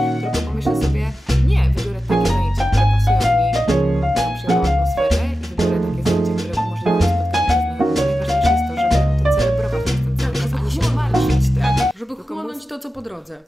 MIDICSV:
0, 0, Header, 1, 5, 480
1, 0, Start_track
1, 0, Key_signature, -5, "minor"
1, 0, Tempo, 476569
1, 1780, Time_signature, 4, 2, 24, 8
1, 11995, End_track
2, 0, Start_track
2, 0, Title_t, "Upright piano"
2, 0, Program_c, 0, 0
2, 0, Note_on_c, 0, 51, 73
2, 0, Note_on_c, 0, 58, 71
2, 0, Note_on_c, 0, 61, 74
2, 0, Note_on_c, 0, 66, 85
2, 0, Note_on_c, 0, 78, 117
2, 141, Note_off_c, 0, 51, 0
2, 141, Note_off_c, 0, 58, 0
2, 145, Note_off_c, 0, 61, 0
2, 147, Note_off_c, 0, 66, 0
2, 252, Note_on_c, 0, 75, 74
2, 255, Note_off_c, 0, 78, 0
2, 656, Note_on_c, 0, 51, 64
2, 663, Note_on_c, 0, 58, 59
2, 665, Note_on_c, 0, 61, 57
2, 670, Note_on_c, 0, 66, 77
2, 800, Note_off_c, 0, 51, 0
2, 803, Note_off_c, 0, 58, 0
2, 805, Note_off_c, 0, 61, 0
2, 807, Note_off_c, 0, 66, 0
2, 937, Note_off_c, 0, 75, 0
2, 2108, Note_on_c, 0, 53, 69
2, 2111, Note_on_c, 0, 58, 63
2, 2116, Note_on_c, 0, 61, 59
2, 2123, Note_on_c, 0, 68, 88
2, 2134, Note_on_c, 0, 80, 90
2, 2247, Note_off_c, 0, 53, 0
2, 2249, Note_off_c, 0, 58, 0
2, 2251, Note_off_c, 0, 61, 0
2, 2255, Note_off_c, 0, 68, 0
2, 2271, Note_off_c, 0, 80, 0
2, 2309, Note_on_c, 0, 82, 97
2, 2600, Note_off_c, 0, 82, 0
2, 2620, Note_on_c, 0, 79, 94
2, 2755, Note_off_c, 0, 79, 0
2, 2793, Note_on_c, 0, 80, 105
2, 3082, Note_off_c, 0, 80, 0
2, 3092, Note_on_c, 0, 78, 88
2, 3231, Note_off_c, 0, 78, 0
2, 3261, Note_on_c, 0, 77, 93
2, 3556, Note_off_c, 0, 77, 0
2, 3579, Note_on_c, 0, 75, 100
2, 3703, Note_on_c, 0, 53, 70
2, 3708, Note_on_c, 0, 58, 65
2, 3713, Note_on_c, 0, 61, 68
2, 3715, Note_off_c, 0, 75, 0
2, 3719, Note_on_c, 0, 68, 89
2, 3736, Note_on_c, 0, 73, 78
2, 3994, Note_off_c, 0, 53, 0
2, 3996, Note_off_c, 0, 58, 0
2, 3999, Note_off_c, 0, 61, 0
2, 4002, Note_off_c, 0, 68, 0
2, 4034, Note_off_c, 0, 73, 0
2, 4052, Note_on_c, 0, 77, 79
2, 4191, Note_off_c, 0, 77, 0
2, 4203, Note_on_c, 0, 80, 97
2, 4505, Note_on_c, 0, 53, 71
2, 4507, Note_off_c, 0, 80, 0
2, 4513, Note_on_c, 0, 58, 62
2, 4515, Note_on_c, 0, 61, 56
2, 4520, Note_on_c, 0, 68, 76
2, 4530, Note_on_c, 0, 78, 100
2, 4646, Note_off_c, 0, 53, 0
2, 4650, Note_off_c, 0, 58, 0
2, 4651, Note_off_c, 0, 61, 0
2, 4654, Note_off_c, 0, 68, 0
2, 4670, Note_off_c, 0, 78, 0
2, 4696, Note_on_c, 0, 77, 83
2, 4993, Note_off_c, 0, 77, 0
2, 5009, Note_on_c, 0, 73, 94
2, 5096, Note_off_c, 0, 73, 0
2, 5621, Note_on_c, 0, 53, 68
2, 5623, Note_on_c, 0, 57, 61
2, 5627, Note_on_c, 0, 63, 59
2, 5628, Note_on_c, 0, 68, 69
2, 5912, Note_off_c, 0, 53, 0
2, 5913, Note_off_c, 0, 57, 0
2, 5915, Note_off_c, 0, 63, 0
2, 5916, Note_off_c, 0, 68, 0
2, 6095, Note_on_c, 0, 53, 73
2, 6100, Note_on_c, 0, 57, 62
2, 6103, Note_on_c, 0, 63, 60
2, 6108, Note_on_c, 0, 68, 75
2, 6389, Note_off_c, 0, 53, 0
2, 6392, Note_off_c, 0, 57, 0
2, 6393, Note_off_c, 0, 63, 0
2, 6396, Note_off_c, 0, 68, 0
2, 6616, Note_on_c, 0, 81, 90
2, 6905, Note_on_c, 0, 53, 79
2, 6907, Note_on_c, 0, 57, 70
2, 6910, Note_on_c, 0, 63, 70
2, 6911, Note_on_c, 0, 80, 87
2, 6913, Note_off_c, 0, 81, 0
2, 6913, Note_on_c, 0, 68, 82
2, 7045, Note_off_c, 0, 53, 0
2, 7046, Note_off_c, 0, 57, 0
2, 7048, Note_off_c, 0, 63, 0
2, 7049, Note_off_c, 0, 68, 0
2, 7059, Note_off_c, 0, 80, 0
2, 7072, Note_on_c, 0, 77, 72
2, 7380, Note_off_c, 0, 77, 0
2, 7394, Note_on_c, 0, 80, 124
2, 7540, Note_off_c, 0, 80, 0
2, 7549, Note_on_c, 0, 78, 93
2, 7849, Note_on_c, 0, 51, 77
2, 7855, Note_on_c, 0, 58, 63
2, 7858, Note_off_c, 0, 78, 0
2, 7860, Note_on_c, 0, 61, 65
2, 7861, Note_on_c, 0, 66, 79
2, 7870, Note_on_c, 0, 70, 68
2, 7997, Note_off_c, 0, 51, 0
2, 8000, Note_off_c, 0, 58, 0
2, 8002, Note_off_c, 0, 61, 0
2, 8003, Note_off_c, 0, 66, 0
2, 8018, Note_off_c, 0, 70, 0
2, 8036, Note_on_c, 0, 73, 85
2, 8341, Note_off_c, 0, 73, 0
2, 8349, Note_on_c, 0, 77, 86
2, 8497, Note_off_c, 0, 77, 0
2, 8520, Note_on_c, 0, 78, 110
2, 8823, Note_off_c, 0, 78, 0
2, 8834, Note_on_c, 0, 77, 91
2, 8980, Note_off_c, 0, 77, 0
2, 9010, Note_on_c, 0, 75, 91
2, 9308, Note_off_c, 0, 75, 0
2, 9318, Note_on_c, 0, 74, 103
2, 9462, Note_off_c, 0, 74, 0
2, 9479, Note_on_c, 0, 73, 81
2, 9782, Note_off_c, 0, 73, 0
2, 9795, Note_on_c, 0, 70, 97
2, 9884, Note_off_c, 0, 70, 0
2, 11213, Note_on_c, 0, 51, 71
2, 11216, Note_on_c, 0, 58, 60
2, 11216, Note_on_c, 0, 60, 71
2, 11219, Note_on_c, 0, 66, 83
2, 11356, Note_off_c, 0, 51, 0
2, 11357, Note_off_c, 0, 58, 0
2, 11357, Note_off_c, 0, 60, 0
2, 11359, Note_off_c, 0, 66, 0
2, 11722, Note_on_c, 0, 80, 101
2, 11862, Note_off_c, 0, 80, 0
2, 11884, Note_on_c, 0, 78, 95
2, 11995, Note_off_c, 0, 78, 0
2, 11995, End_track
3, 0, Start_track
3, 0, Title_t, "Upright bass"
3, 0, Program_c, 1, 32
3, 0, Note_on_c, 1, 46, 82
3, 316, Note_off_c, 1, 46, 0
3, 330, Note_on_c, 1, 39, 88
3, 491, Note_off_c, 1, 39, 0
3, 491, Note_on_c, 1, 37, 53
3, 648, Note_off_c, 1, 37, 0
3, 654, Note_on_c, 1, 34, 68
3, 805, Note_off_c, 1, 34, 0
3, 817, Note_on_c, 1, 37, 80
3, 1119, Note_off_c, 1, 37, 0
3, 1295, Note_on_c, 1, 36, 100
3, 1763, Note_off_c, 1, 36, 0
3, 1777, Note_on_c, 1, 34, 84
3, 2245, Note_off_c, 1, 34, 0
3, 2263, Note_on_c, 1, 30, 77
3, 2728, Note_off_c, 1, 30, 0
3, 2743, Note_on_c, 1, 32, 91
3, 3208, Note_off_c, 1, 32, 0
3, 3221, Note_on_c, 1, 34, 100
3, 3687, Note_off_c, 1, 34, 0
3, 3703, Note_on_c, 1, 37, 84
3, 4168, Note_off_c, 1, 37, 0
3, 4178, Note_on_c, 1, 34, 72
3, 4646, Note_off_c, 1, 34, 0
3, 4656, Note_on_c, 1, 37, 80
3, 4960, Note_off_c, 1, 37, 0
3, 5134, Note_on_c, 1, 39, 91
3, 5603, Note_off_c, 1, 39, 0
3, 5613, Note_on_c, 1, 41, 74
3, 5772, Note_off_c, 1, 41, 0
3, 5772, Note_on_c, 1, 39, 56
3, 5928, Note_off_c, 1, 39, 0
3, 5934, Note_on_c, 1, 36, 65
3, 6086, Note_off_c, 1, 36, 0
3, 6094, Note_on_c, 1, 42, 76
3, 6563, Note_off_c, 1, 42, 0
3, 6570, Note_on_c, 1, 45, 79
3, 6876, Note_off_c, 1, 45, 0
3, 7047, Note_on_c, 1, 41, 96
3, 7519, Note_off_c, 1, 41, 0
3, 7529, Note_on_c, 1, 39, 88
3, 7999, Note_off_c, 1, 39, 0
3, 8014, Note_on_c, 1, 37, 82
3, 8481, Note_off_c, 1, 37, 0
3, 8491, Note_on_c, 1, 39, 92
3, 8960, Note_off_c, 1, 39, 0
3, 8969, Note_on_c, 1, 37, 103
3, 9438, Note_off_c, 1, 37, 0
3, 9444, Note_on_c, 1, 34, 91
3, 9915, Note_off_c, 1, 34, 0
3, 9924, Note_on_c, 1, 36, 84
3, 10395, Note_off_c, 1, 36, 0
3, 10402, Note_on_c, 1, 37, 85
3, 10873, Note_off_c, 1, 37, 0
3, 10885, Note_on_c, 1, 34, 103
3, 11354, Note_off_c, 1, 34, 0
3, 11363, Note_on_c, 1, 36, 92
3, 11833, Note_off_c, 1, 36, 0
3, 11843, Note_on_c, 1, 39, 85
3, 11995, Note_off_c, 1, 39, 0
3, 11995, End_track
4, 0, Start_track
4, 0, Title_t, "Muted upright bass strokes"
4, 1143, Note_on_c, 9, 29, 38
4, 1244, Note_off_c, 9, 29, 0
4, 4985, Note_on_c, 9, 29, 42
4, 5086, Note_off_c, 9, 29, 0
4, 6898, Note_on_c, 9, 29, 40
4, 6999, Note_off_c, 9, 29, 0
4, 11995, End_track
5, 0, Start_track
5, 0, Title_t, "Drums"
5, 340, Note_on_c, 9, 44, 72
5, 342, Note_on_c, 9, 38, 75
5, 440, Note_off_c, 9, 44, 0
5, 442, Note_off_c, 9, 38, 0
5, 818, Note_on_c, 9, 25, 49
5, 818, Note_on_c, 9, 38, 43
5, 918, Note_off_c, 9, 38, 0
5, 1298, Note_on_c, 9, 44, 49
5, 1300, Note_on_c, 9, 38, 74
5, 1399, Note_off_c, 9, 44, 0
5, 1401, Note_off_c, 9, 38, 0
5, 1785, Note_off_c, 9, 25, 0
5, 1785, Note_on_c, 9, 25, 48
5, 1785, Note_on_c, 9, 38, 52
5, 1886, Note_off_c, 9, 38, 0
5, 2264, Note_on_c, 9, 44, 67
5, 2266, Note_on_c, 9, 38, 73
5, 2364, Note_off_c, 9, 44, 0
5, 2366, Note_off_c, 9, 38, 0
5, 2594, Note_on_c, 9, 38, 47
5, 2694, Note_off_c, 9, 38, 0
5, 2749, Note_off_c, 9, 25, 0
5, 2749, Note_on_c, 9, 25, 45
5, 2749, Note_on_c, 9, 38, 41
5, 2850, Note_off_c, 9, 38, 0
5, 3225, Note_on_c, 9, 44, 71
5, 3227, Note_on_c, 9, 38, 64
5, 3326, Note_off_c, 9, 44, 0
5, 3328, Note_off_c, 9, 38, 0
5, 3552, Note_on_c, 9, 38, 39
5, 3653, Note_off_c, 9, 38, 0
5, 3708, Note_off_c, 9, 25, 0
5, 3708, Note_on_c, 9, 25, 46
5, 3708, Note_on_c, 9, 38, 49
5, 3808, Note_off_c, 9, 38, 0
5, 4189, Note_on_c, 9, 44, 54
5, 4191, Note_on_c, 9, 38, 73
5, 4290, Note_off_c, 9, 44, 0
5, 4292, Note_off_c, 9, 38, 0
5, 4517, Note_on_c, 9, 38, 43
5, 4618, Note_off_c, 9, 38, 0
5, 4671, Note_off_c, 9, 25, 0
5, 4671, Note_on_c, 9, 25, 49
5, 4671, Note_on_c, 9, 38, 46
5, 4772, Note_off_c, 9, 38, 0
5, 5147, Note_on_c, 9, 44, 59
5, 5149, Note_on_c, 9, 38, 71
5, 5247, Note_off_c, 9, 44, 0
5, 5249, Note_off_c, 9, 38, 0
5, 5469, Note_on_c, 9, 38, 38
5, 5570, Note_off_c, 9, 38, 0
5, 5630, Note_off_c, 9, 25, 0
5, 5630, Note_on_c, 9, 25, 52
5, 5630, Note_on_c, 9, 38, 50
5, 5730, Note_off_c, 9, 38, 0
5, 6098, Note_on_c, 9, 44, 59
5, 6100, Note_on_c, 9, 38, 75
5, 6198, Note_off_c, 9, 44, 0
5, 6200, Note_off_c, 9, 38, 0
5, 6422, Note_on_c, 9, 38, 45
5, 6523, Note_off_c, 9, 38, 0
5, 6579, Note_off_c, 9, 25, 0
5, 6579, Note_on_c, 9, 25, 46
5, 6579, Note_on_c, 9, 38, 47
5, 6680, Note_off_c, 9, 38, 0
5, 7056, Note_on_c, 9, 44, 52
5, 7058, Note_on_c, 9, 38, 66
5, 7157, Note_off_c, 9, 44, 0
5, 7159, Note_off_c, 9, 38, 0
5, 7383, Note_on_c, 9, 38, 38
5, 7484, Note_off_c, 9, 38, 0
5, 7541, Note_off_c, 9, 25, 0
5, 7541, Note_on_c, 9, 25, 56
5, 7541, Note_on_c, 9, 38, 45
5, 7642, Note_off_c, 9, 38, 0
5, 8012, Note_on_c, 9, 44, 66
5, 8014, Note_on_c, 9, 38, 71
5, 8113, Note_off_c, 9, 44, 0
5, 8115, Note_off_c, 9, 38, 0
5, 8335, Note_on_c, 9, 38, 42
5, 8436, Note_off_c, 9, 38, 0
5, 8494, Note_off_c, 9, 25, 0
5, 8494, Note_on_c, 9, 25, 53
5, 8494, Note_on_c, 9, 38, 46
5, 8595, Note_off_c, 9, 38, 0
5, 8973, Note_on_c, 9, 44, 54
5, 8975, Note_on_c, 9, 38, 67
5, 9073, Note_off_c, 9, 44, 0
5, 9075, Note_off_c, 9, 38, 0
5, 9456, Note_off_c, 9, 25, 0
5, 9456, Note_on_c, 9, 25, 46
5, 9456, Note_on_c, 9, 38, 49
5, 9557, Note_off_c, 9, 38, 0
5, 9933, Note_on_c, 9, 44, 56
5, 9935, Note_on_c, 9, 38, 73
5, 10034, Note_off_c, 9, 44, 0
5, 10036, Note_off_c, 9, 38, 0
5, 10258, Note_on_c, 9, 38, 46
5, 10359, Note_off_c, 9, 38, 0
5, 10417, Note_off_c, 9, 25, 0
5, 10417, Note_on_c, 9, 25, 46
5, 10417, Note_on_c, 9, 38, 53
5, 10518, Note_off_c, 9, 38, 0
5, 10899, Note_on_c, 9, 44, 65
5, 10901, Note_on_c, 9, 38, 65
5, 11000, Note_off_c, 9, 44, 0
5, 11002, Note_off_c, 9, 38, 0
5, 11222, Note_on_c, 9, 38, 44
5, 11323, Note_off_c, 9, 38, 0
5, 11377, Note_off_c, 9, 25, 0
5, 11377, Note_on_c, 9, 25, 49
5, 11377, Note_on_c, 9, 38, 52
5, 11478, Note_off_c, 9, 38, 0
5, 11852, Note_on_c, 9, 44, 58
5, 11854, Note_on_c, 9, 38, 68
5, 11952, Note_off_c, 9, 44, 0
5, 11954, Note_off_c, 9, 38, 0
5, 11995, Note_off_c, 9, 25, 0
5, 11995, End_track
0, 0, End_of_file